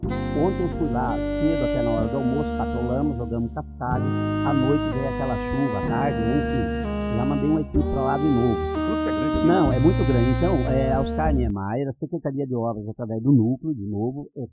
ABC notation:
X:1
M:4/4
L:1/16
Q:"Swing" 1/4=62
K:Gphr
V:1 name="Tenor saxophone"
C2 B,2 D4 B,6 z2 | E4 _C4 B,4 A,3 z | G4 E4 C4 B,3 z |]
V:2 name="Upright piano"
[D,G,B,F]16 | [E,A,_C_G]8 [_C,E,_DF]8 | [G,B,Gd]6 [B,CE]8- [B,CE]2 |]
V:3 name="Upright bass" clef=bass
G,,,8 D,,8 | A,,,6 z2 _D,,8 | E,,6 _F,,2 B,,,4- (3B,,,2 D,,2 _D,,2 |]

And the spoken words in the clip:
Ontem eu fui lá cedo, até na hora do almoço, patrolamos, jogamos cascalho. À noite veio aquela chuva, à tarde, né? enfim. Já mandei uma equipe para lá de novo. O fluxo é grande ali? Não, né? é muito grande. Então, é, a Oscar Niemeyer, a Secretaria de Obras, através do Núcleo, de novo, é,